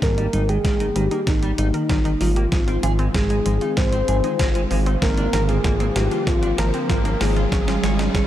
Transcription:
0.02 G#1 D#3 G3 A#3 A#4 G5, kick, snare, closed hi-hat, riser
0.18 G3 D#4, closed hi-hat
0.33 G#1 G3 D#4, closed hi-hat
0.49 D#3 G4 G#4, closed hi-hat
0.65 G#1 D#3 G3, kick, snare, closed hi-hat
0.80 D#3 A#4, closed hi-hat
0.96 G#1 D#3 G3 G4, closed hi-hat
1.11 A#3 D#4, closed hi-hat
1.27 G#1 D#3 G3 D#4, kick, snare, closed hi-hat
1.43 G3 G4, closed hi-hat
1.58 G#1 G3 D#4, closed hi-hat
1.74 D#3 A#4, closed hi-hat
1.90 G#1 D#3 G3, kick, snare, closed hi-hat
2.05 D#3 D#4, closed hi-hat
2.21 G#1 D#3 G3 F4, open hi-hat
2.36 A#3 G4, closed hi-hat
2.52 G#1 D#3 F3 G#3 C4 F4, kick, snare, closed hi-hat
2.68 C4 F4, closed hi-hat
2.83 G#1 F3 G#4, closed hi-hat
2.99 G#3 C4, closed hi-hat
3.14 G#1 F3 G#3 G#4, kick, snare, closed hi-hat
3.30 G#3 D#4, closed hi-hat
3.46 G#1 F3 G#3, closed hi-hat
3.61 D#4 F4, closed hi-hat
3.77 G#1 F3 G#3 C5, kick, snare, closed hi-hat
3.93 C4, closed hi-hat
4.08 G#1 F3 G#4, closed hi-hat
4.24 G#3 D#4, closed hi-hat
4.39 G#1 F3 G#3, kick, snare, closed hi-hat
4.55 G#3 F4, closed hi-hat
4.71 G#1 F3 G#3, open hi-hat
4.86 C4 D#4, closed hi-hat
5.02 G#1 D3 F3 A#3 A#4, kick, snare, closed hi-hat
5.17 D4, closed hi-hat
5.33 G#1 F3 A#4, snare, closed hi-hat
5.49 A#3 F4 G#4, closed hi-hat
5.64 G#1 F3 A#3, kick, snare, closed hi-hat
5.80 A#3 C4, closed hi-hat
5.96 G#1 F3 A#3 G4, snare, closed hi-hat
6.11 D4 F4, closed hi-hat
6.27 G#1 F3 A#3 F4, kick, snare, closed hi-hat
6.42 D4 F4, closed hi-hat
6.58 G#1 F3 A#4, snare, closed hi-hat
6.74 A#3 C4, closed hi-hat
6.89 G#1 F3 A#3, kick, snare, closed hi-hat
7.05 A#3 D4, closed hi-hat
7.20 G#1 F3 A#3 G#4, snare, open hi-hat
7.36 F4, closed hi-hat
7.52 G#1 D#3 F3 G#3 C#4 F4, kick, snare, closed hi-hat
7.67 C#4 F4, snare, closed hi-hat
7.83 G#1 F3 C#5, snare, closed hi-hat
7.99 C#4 D#4, snare, closed hi-hat
8.15 G#1 F3 C#4, kick, snare, closed hi-hat

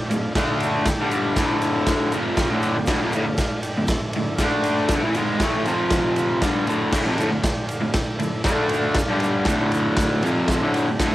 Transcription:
0.08 D2 A2 A4 D5 F5, ride, shaker
0.35 D3 A3 D4 A4 D5 F5, kick, snare, ride, shaker
0.60 A4 D5 G5, ride, shaker
0.85 A4 D5 G5, muted overdriven electric guitar stroke, kick, snare, ride, shaker
1.00 G2 D3 G3
1.11 A4 D5 F5, ride, shaker
1.36 D2 A2 D3 A4 D5 E5, kick, snare, ride, shaker
1.59 A4 D5 F5, ride, shaker
1.83 A4 D5 F5, kick, snare, ride
1.87 shaker
2.08 A4 D5 F5, ride
2.12 F2 C3 F3, shaker
2.33 A4 D5 F5
2.37 kick, snare, ride, shaker
2.50 D2 A2 D3
2.60 A4 D5 G5, ride, shaker
2.76 D2 A2
2.82 A4 D5 F5
2.86 D2 A2, kick, snare, ride, shaker
3.03 F2 C3
3.10 A4 D5 F5, ride, shaker
3.14 D2 A2
3.27 D2 A2
3.34 A4 D5 F5, kick, shaker
3.38 muted overdriven electric guitar stroke, snare, ride
3.61 A4 D5 G5, ride, shaker
3.78 D2 A2
3.86 A4 D5 E5, kick, snare, ride, shaker
4.09 A4 D5 E5
4.13 D2 A2, ride
4.35 A4 D5 F5, kick, snare, ride, shaker
4.41 D3 A3 D4
4.60 A4 D5 G5, ride
4.65 shaker
4.87 A4 D5 E5, kick, snare, ride, shaker
4.92 G2 D3
5.04 A2 E3
5.12 G#2 A4 D5 F5, ride, shaker
5.17 D#3 G#3
5.37 A4 D5 G5, kick, snare, ride
5.41 A2 E3 A3, shaker
5.64 F2 C3 F3 F4 C5 F5, ride, shaker
5.90 kick, snare, ride, shaker
6.15 F4 C5 F5, ride, shaker
6.41 G2 D3 G3 A4 D5 F5, kick, snare, ride, shaker
6.67 D2 A2 D3 A4 D5 E5, ride, shaker
6.92 D2 A2 A4 D5 F5, kick, snare, crash, shaker
7.06 F2 C3
7.17 D2 A2 A4 D5 F5, ride, shaker
7.31 D2 A2
7.42 A4 D5 G5, muted overdriven electric guitar stroke, kick, snare, ride, shaker
7.67 A4 D5 F5, ride, shaker
7.81 D2 A2
7.93 A4 D5 G5, kick, snare, ride, shaker
8.17 D2 A2 A4 D5 E5, ride
8.22 shaker
8.44 D3 A3 D4 A4 D5 F5, kick, snare, ride, shaker
8.69 A4, ride
8.73 D5 F5, shaker
8.94 A4 D5 F5, muted overdriven electric guitar stroke, kick, snare, ride, shaker
9.09 G2 D3 G3
9.20 D5, ride, shaker
9.24 A4 F5
9.45 D2 A2 D3 A4, kick, snare, ride, shaker
9.49 D5 G5
9.72 ride, shaker
9.77 A4 D5 F5
9.97 A4, kick, snare, ride, shaker
10.02 D5 F5
10.22 F2 C3 F3 A4 D5 F5, ride, shaker
10.48 A4 D5 E5, kick, snare, ride, shaker
10.62 D2 A2 D3
10.74 A4 D5 G5, ride, shaker
10.87 D2 A2
11.00 D2 A2 A4 D5 E5, kick, snare, ride, shaker

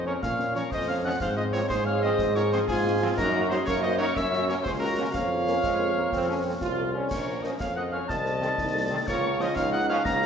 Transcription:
Already playing: F2 C#4
0.06 F3 A#3 C#4 A#4 C#5 C#6
0.21 A#2 C#5 F5 F6, concert bass drum, snare
0.39 F3 A#3 C#4, snare
0.54 F3 A#3 C#4 A#4 C#5 C#6, snare
0.71 F2 C5 D#5 D#6, concert bass drum, snare
0.87 F3 A#3 C#4 C#5 F5 F6
1.03 F3 A#3 C#4 D#5 F#5 F#6
1.20 G#2 C4 C5 F5 F6, concert bass drum, snare, crash
1.36 G#3 C4 F4 C5 D#5 D#6
1.53 F3 G#3 C4 F4 A#4 C#5 C#6, snare
1.69 G#2 G#4 C5 C6, concert bass drum, snare
1.85 G#3 C4 F4 C#5 F5 F6
2.02 F3 G#3 C4 F4 C5 D#5 D#6
2.19 G#2, concert bass drum, snare
2.35 G#3 C4 F4 A#4 C#5 C#6, snare
2.52 F3 G#3 C4 F4 G#4 C5 C6, snare
2.68 G#2 F4 G#4 G#5, concert bass drum, snare
2.86 G#3 C4 F4
3.01 F3 G#3 C4 F4
3.17 F#2 D#4 F#4 A#4 A#5, concert bass drum, snare, crash
3.34 A#3 D#4 F#4
3.50 F#3 A#3 D#4 F#4 G#4 C5 C6, snare
3.65 F#2 A#3 A#4 C#5 C#6, concert bass drum, snare
3.82 A#3 D#4 F#4 C5 D#5 D#6
3.98 F#3 A#3 D#4 F#4 A#4 C#5 C#6
4.15 F#2 C#4 C#5 E5 E6, concert bass drum, snare
4.33 A#3 C#4 F#4, snare
4.48 A#3 C#4 F#4 A#4 C#5 C#6, snare
4.63 C#2 G#4 C5 C6, concert bass drum, snare
4.80 A#3 C#4 F#4 A#4 A#5
4.98 A#3 C#4 F#4
5.12 F2 F4 C#5 F5 F6, concert bass drum, snare, crash
5.31 A#3 C#4 A#4
5.47 A#3 C#4 A#4, snare
5.62 F2 G#3, concert bass drum, snare
5.80 A#3 C#4 A#4
5.95 A#3 C#4 A#4
6.12 F2 C4, concert bass drum, snare
6.28 C4 C#4 F4 A4
6.45 C4 F4 A4
6.61 C2 F4, concert bass drum, snare
6.78 C4 F4 A4
6.93 C4 C#4 F4 A4
7.10 A#1 A#4 C#5 C#6, concert bass drum, snare, crash
7.27 C#4 F4 A#4
7.42 F3 C#4 F4 A#4 C5 D#5 D#6, snare
7.59 F2 C#4 C#5 F5 F6, concert bass drum, snare
7.76 C#4 F4 A#4 D#5 F#5 F#6
7.91 F3 C#4 F4 A#4 C#5 F5 F6
8.08 C2 C4 D#5 A5 A6, concert bass drum, snare
8.25 C4 D#4 A4, snare
8.41 D#3 C4 D#4 A4, snare
8.58 C2 D#4, concert bass drum, snare
8.74 C4 D#4 A4
8.90 D#3 C4 D#4 A4
9.07 C#2 F4 A#4 C#5 C#6, concert bass drum, snare, crash
9.23 A#3 C#4 F4
9.39 F3 A#3 C#4 F4 C5 D#5 D#6, snare
9.55 C#2 D#4 C#5 F5 F6, concert bass drum, snare
9.72 A#3 C#4 F4 D#5 F#5 F#6
9.89 F3 A#3 C#4 F4 C#5 F5 F6
10.05 C#2 C#4 F5 A#5 A#6, concert bass drum, snare
10.22 A#3 C#4 F4, snare

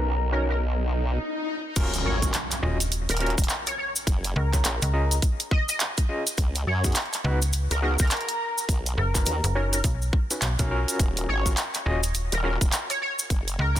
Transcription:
Already playing: B1 B3 F#4 A#4 C#5 D#5 G#5
0.15 A#5
0.32 C#4 D#4 F#4 A#4 C#5
0.49 A#4
0.61 swell
1.76 D#1 C#4 F4 F#4 A#4, kick, cross-stick, closed hi-hat, crash, impact, cabasa
1.94 closed hi-hat, cabasa
2.05 G#1 C#5
2.22 C#4 F4 F#4 A#4, kick, closed hi-hat, cabasa
2.34 clap, closed hi-hat, cabasa
2.51 clap, closed hi-hat, cabasa
2.63 D#1 C#4 F4 F#4 D#5
2.80 closed hi-hat, cabasa
2.92 closed hi-hat, cabasa
3.09 D#1 A#4, closed hi-hat, cabasa
3.11 closed hi-hat
3.17 C#4 F4 F#4 A#4, closed hi-hat
3.20 A#4, closed hi-hat
3.26 closed hi-hat
3.30 closed hi-hat
3.38 D#1, kick, closed hi-hat, cabasa
3.44 closed hi-hat
3.49 clap, cabasa
3.67 C#5, closed hi-hat, cabasa
3.78 C#5
3.96 cabasa
4.07 F#1, kick, cross-stick, closed hi-hat, cabasa
4.24 closed hi-hat, cabasa
4.36 C#2 A#4
4.53 C#4 F4 G#4 C#5, kick, clap, closed hi-hat, cabasa
4.64 A#1, clap, closed hi-hat, cabasa
4.82 C#2, closed hi-hat, cabasa
4.93 C#4 F4 G#4 D#5
5.11 closed hi-hat, cabasa
5.22 kick, closed hi-hat, cabasa
5.40 closed hi-hat, cabasa
5.51 D#5, kick
5.69 D#5, closed hi-hat, cabasa
5.80 clap, closed hi-hat, cabasa
5.97 kick, closed hi-hat, cabasa
6.09 C#4 F4 G#4 D#5
6.27 closed hi-hat, cabasa
6.38 C#2, kick, cross-stick, closed hi-hat, cabasa
6.55 closed hi-hat, cabasa
6.67 F#2 C#5
6.84 B3 D#4 F#4 G#4, kick, closed hi-hat, cabasa
6.86 closed hi-hat
6.92 clap, closed hi-hat, cabasa
6.96 closed hi-hat
7.02 closed hi-hat
7.05 closed hi-hat
7.13 clap, closed hi-hat, cabasa
7.24 C#2 B3 D#4 F#4 B4
7.42 closed hi-hat, cabasa
7.53 closed hi-hat, cabasa
7.71 C#2 A#4, closed hi-hat, cabasa
7.82 B3 D#4 F#4 G#4 A#4
7.99 C#2 A#4, kick, closed hi-hat, cabasa
8.02 closed hi-hat
8.07 clap, closed hi-hat, cabasa
8.11 closed hi-hat
8.17 closed hi-hat
8.21 closed hi-hat
8.28 closed hi-hat, cabasa
8.58 cabasa
8.69 B1, kick, cross-stick, closed hi-hat, cabasa
8.86 closed hi-hat, cabasa
8.97 F#1 A#4
9.15 C#4 D#4 F#4 B4, kick, clap, closed hi-hat, cabasa
9.26 D#2, closed hi-hat, cabasa
9.44 F#1, closed hi-hat, cabasa
9.55 C#4 D#4 F#4 A#4 C#5
9.73 A#4, closed hi-hat, cabasa
9.84 B1, kick, closed hi-hat, cabasa
10.02 cabasa
10.13 kick
10.31 C#4 D#4 F#4 B4, closed hi-hat, cabasa
10.42 B1, clap, closed hi-hat, cabasa
10.59 B1 C#4 D#4 F#4 A#4, kick, closed hi-hat, cabasa
10.71 C#4 F4 F#4 A#4
10.88 closed hi-hat, cabasa
10.99 D#1, kick, cross-stick, closed hi-hat, cabasa
11.17 closed hi-hat, cabasa
11.29 G#1 C#5
11.46 C#4 F4 F#4 A#4, kick, closed hi-hat, cabasa
11.57 clap, closed hi-hat, cabasa
11.74 clap, closed hi-hat, cabasa
11.86 D#1 C#4 F4 F#4 D#5
12.03 closed hi-hat, cabasa
12.15 closed hi-hat, cabasa
12.32 D#1 A#4, closed hi-hat, cabasa
12.44 C#4 F4 F#4 A#4
12.61 D#1, kick, closed hi-hat, cabasa
12.72 clap, closed hi-hat, cabasa
12.90 C#5, closed hi-hat, cabasa
13.02 C#5
13.19 cabasa
13.30 F#1, kick, cross-stick, closed hi-hat, cabasa
13.48 closed hi-hat, cabasa
13.59 C#2 A#4

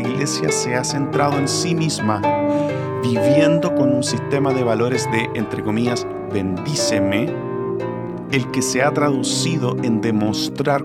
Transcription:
Already playing: D4
0.04 C3 G4
0.48 A2 A4
0.89 B2
1.13 G4
1.32 A#2 E4 F#4
1.77 F#2
1.99 E4
2.23 B2 D4
2.69 C3 C4
3.15 E3 D4
3.62 D3
4.07 C3 E4
4.50 B2 F#4
4.94 C3 E4 A4
5.40 A2 G4
5.86 G2 F#4
6.30 B2
6.57 E4
6.78 A2 D4 E4
7.27 C3 C4
7.80 B2 C4 E4
8.30 C3
8.79 D3 B3
9.30 C3
9.78 B2 D#4
10.27 D#3

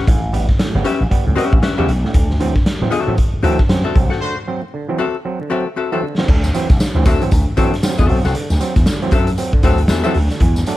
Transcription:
0.07 A1 A2, kick, closed hi-hat
0.33 A1 G3 B3, closed hi-hat
0.49 kick, snare
0.59 A2, snare, closed hi-hat
0.74 G1 C#3 G3 B3
0.84 G3 B3 C#4 G4 B4 E5, closed hi-hat
1.00 A1
1.11 G3 B3, muted slap bass stroke, kick, closed hi-hat
1.27 C#2 A2
1.35 G3 B3 C#4 G4 B4 E5, closed hi-hat
1.52 A1, kick
1.62 C#4 G4 B4 E5, snare, closed hi-hat
1.78 E2 C#3 G3 B3 C#4 G4 B4 E5
1.88 B1, closed hi-hat
2.05 C#2 A2, snare
2.14 D2 D3, kick, closed hi-hat
2.30 F#3 C4, snare
2.40 D2 E3 F#3 C4, closed hi-hat
2.56 kick, snare
2.66 snare, closed hi-hat
2.82 A2 E3 F#3 C4
2.91 D3 C4 F#4 A4 E5, closed hi-hat
3.08 A2 E3 F#3 C4
3.18 kick, closed hi-hat
3.33 muted slap bass stroke
3.43 D2 E3 F#3 C4 F#4 A4 E5, closed hi-hat
3.59 kick, snare
3.69 F#2 F#3 C4, snare, closed hi-hat
3.84 D3 C4 F#4 A4 E5
3.95 C2 F#3 C4, kick, closed hi-hat
4.10 C4 F#4 A4 F#5, snare
4.21 D3 A3 F#4 C5
4.48 F#3 C4
4.74 D3
4.89 E3 F#3 C4
4.98 F#3 C4 F#4 A4 E5
5.25 F#3 C4
5.41 D3
5.50 F#3 C4 F#4 A4 E5
5.76 C4 F#4 A4 E5
5.92 E3 F#3 C4 F#4 A4 E5
6.03 D3
6.18 E3 F#3 C4, snare
6.28 D2 D3, kick, crash
6.44 F#3 C4, snare, tambourine
6.54 E3 F#3 C4, closed hi-hat, tambourine
6.70 C2, kick, snare, closed hi-hat, tambourine
6.80 muted slap bass stroke, snare, tambourine
6.95 D2 E3 F#3 C4
7.05 D3 C4 F#4 A4 E5, kick, closed hi-hat, tambourine
7.21 E3 F#3 C4, closed hi-hat, tambourine
7.31 D2, kick, closed hi-hat, tambourine
7.57 D3 E3 F#3 C4 F#4 A4 E5, kick, closed hi-hat, tambourine
7.74 snare, closed hi-hat
7.83 F#3 C4, snare, tambourine
7.98 E2 D3 C4 F#4 A4 E5, kick, closed hi-hat, tambourine
8.09 B1 F#3 C4, open hi-hat
8.24 C2 C4 F#4 A4 F#5, snare, closed hi-hat, tambourine
8.35 D3, closed hi-hat
8.50 D2, snare, tambourine
8.60 F#3 C4, closed hi-hat, tambourine
8.76 E2, kick, snare, closed hi-hat, tambourine
8.86 D3, snare, tambourine
9.02 E3 F#3 C4, closed hi-hat
9.11 F#2 F#3 C4 F#4 A4 E5, kick, closed hi-hat, tambourine
9.27 closed hi-hat, tambourine
9.38 F#3 C4, closed hi-hat, tambourine
9.53 D3, kick
9.62 D2 F#3 C4 F#4 A4 E5, kick, snare, closed hi-hat, tambourine
9.78 closed hi-hat
9.88 E2 C4 F#4 A4 E5, snare, tambourine
10.04 E3 F#3 C4 F#4 A4 E5, tambourine
10.14 D2, open hi-hat
10.30 D3, snare, closed hi-hat, tambourine
10.40 E2 E3, kick, closed hi-hat
10.56 A3 D4, snare, tambourine
10.66 F#3 A3 D4, closed hi-hat, tambourine

